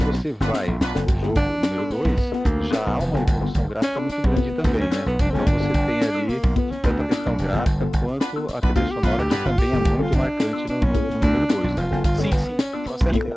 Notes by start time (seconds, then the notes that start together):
0.00 B1 B3 D4 F4 B4, muted clean electric guitar stroke, tambourine
0.13 muted clean electric guitar stroke, snare
0.27 tambourine
0.40 G1 B3 D4 F4 A4 B4, snare
0.53 B3 F4 A4, snare, tambourine
0.68 A#1
0.81 B1 B3 D4 F4 B4, snare, tambourine
0.95 F#1 B3 F4 A4, snare
1.08 G1, muted clean electric guitar stroke, kick, closed hi-hat, tambourine
1.23 B3 F4 A4, snare
1.35 G1 D4, muted clean electric guitar stroke, kick, closed hi-hat, tambourine
1.50 muted clean electric guitar stroke
1.63 muted clean electric guitar stroke, snare, closed hi-hat, tambourine
1.78 B3 F4 A4
1.90 B3, muted slap bass stroke, muted clean electric guitar stroke, open hi-hat, tambourine
2.04 B1, muted clean electric guitar stroke, kick
2.18 muted clean electric guitar stroke, kick, closed hi-hat, tambourine
2.32 B3 F4 A4, muted slap bass stroke, snare
2.45 D2 A#3, kick, closed hi-hat
2.59 muted clean electric guitar stroke
2.71 B3 F4 A4, snare, closed hi-hat, tambourine
2.87 B1 B3
2.98 F1, muted clean electric guitar stroke, snare, closed hi-hat, tambourine
3.13 F#1 B3 F4 A4, snare
3.27 G1, muted clean electric guitar stroke, kick, closed hi-hat, tambourine
3.41 B3 F4 A4
3.54 G1, muted clean electric guitar stroke, kick, closed hi-hat, tambourine
3.68 muted clean electric guitar stroke
3.81 C#4, muted clean electric guitar stroke, snare, closed hi-hat, tambourine
3.95 B3 D4 F4 A4
4.09 D4, muted clean electric guitar stroke, muted slap bass stroke, snare, closed hi-hat, tambourine
4.23 B1 B3, muted clean electric guitar stroke, kick
4.36 B3 F4 A4, kick, closed hi-hat, tambourine
4.51 muted clean electric guitar stroke, muted slap bass stroke
4.64 D2 B3 F4 B4, kick, snare, closed hi-hat, tambourine
4.79 C#4, muted clean electric guitar stroke
4.91 B3 F4 A4, snare, closed hi-hat, tambourine
5.06 B1 B3, snare
5.19 F1 D4, muted clean electric guitar stroke, kick, closed hi-hat, tambourine
5.30 F#1 C4 C#4 F4 A4
5.34 B3, snare
5.46 G1 D4, muted clean electric guitar stroke, kick, closed hi-hat, tambourine
5.60 B3 F4 A4, snare
5.73 G1, muted clean electric guitar stroke, kick, closed hi-hat, tambourine
5.88 muted clean electric guitar stroke
6.01 muted clean electric guitar stroke, snare, closed hi-hat, tambourine
6.15 B3 F4 A4
6.29 A#3, muted clean electric guitar stroke, muted slap bass stroke, open hi-hat, tambourine
6.43 B1, muted clean electric guitar stroke, kick
6.56 B3 F4 A4, kick, closed hi-hat, tambourine
6.71 C#4, muted clean electric guitar stroke, muted slap bass stroke, snare
6.84 D2 B3 F4 B4, kick, closed hi-hat, tambourine
6.98 D4, muted clean electric guitar stroke
7.11 B3 F4 A4, snare, closed hi-hat, tambourine
7.26 B1
7.39 F1, muted clean electric guitar stroke, snare, closed hi-hat, tambourine
7.53 F#1 B3 F4 A4, snare
7.66 G1, muted clean electric guitar stroke, kick, closed hi-hat, tambourine
7.81 B3 F4 A4
7.93 G1, muted clean electric guitar stroke, kick, closed hi-hat, tambourine
8.09 muted clean electric guitar stroke
8.20 B3 D4 F4 B4, muted clean electric guitar stroke, snare, closed hi-hat, tambourine
8.36 B3 F4 A4
8.48 muted clean electric guitar stroke, muted slap bass stroke, snare, closed hi-hat, tambourine
8.62 B1 B3 D4 F4 B4, muted clean electric guitar stroke, kick
8.75 D2 B3 F4 A4, kick, closed hi-hat, tambourine
8.90 G4, muted clean electric guitar stroke
9.02 B1 B3 D4 F4 B4, kick, snare, closed hi-hat
9.18 D2 G4, muted clean electric guitar stroke, snare
9.30 G2 B3 D4 F4 A4 B4, snare, closed hi-hat, tambourine
9.45 G1 F4, snare
9.58 G4, muted clean electric guitar stroke, kick, open hi-hat, tambourine
9.72 F#1 B3 F4 A4, snare
9.85 G1, kick, closed hi-hat, tambourine
9.96 F4 G4 A4
10.01 B3 F4
10.12 G1 D4, muted clean electric guitar stroke, kick, closed hi-hat, tambourine
10.27 muted clean electric guitar stroke
10.39 muted clean electric guitar stroke, snare, closed hi-hat, tambourine
10.53 B3 F4 A4
10.66 D4, muted clean electric guitar stroke, muted slap bass stroke, closed hi-hat, tambourine
10.81 B1 C#4, muted clean electric guitar stroke, kick
10.94 B3 F4 A4, kick, closed hi-hat, tambourine
11.09 muted clean electric guitar stroke, muted slap bass stroke, snare
11.22 D2 B3 D4 F4 B4, kick, closed hi-hat, tambourine
11.36 muted clean electric guitar stroke
11.49 B3 F4 A4, snare, closed hi-hat, tambourine
11.64 B1
11.77 F1 F4, muted clean electric guitar stroke, snare, closed hi-hat, tambourine
11.91 F#1 B3 F4 A4, snare
12.04 G1 F4, muted clean electric guitar stroke, kick, closed hi-hat, tambourine
12.18 B3 C#4 F4 A4
12.31 G1 B3, muted clean electric guitar stroke, kick, closed hi-hat, tambourine
12.46 muted clean electric guitar stroke
12.59 C#4, muted clean electric guitar stroke, snare, closed hi-hat, tambourine
12.73 B3 D4 F4 A4
12.86 B3, muted slap bass stroke, muted clean electric guitar stroke, snare, closed hi-hat, tambourine
13.01 B1, muted clean electric guitar stroke, kick
13.13 B3 F4 A4, kick, closed hi-hat
13.28 muted slap bass stroke, muted clean electric guitar stroke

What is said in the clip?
você vai pro jogo número 2, já há uma evolução gráfica muito grande também, né? Então você tem ali tanto a questão gráfica quanto a trilha sonora que também é muito marcante no, no, no número 2, né? Sim, sim, com certeza.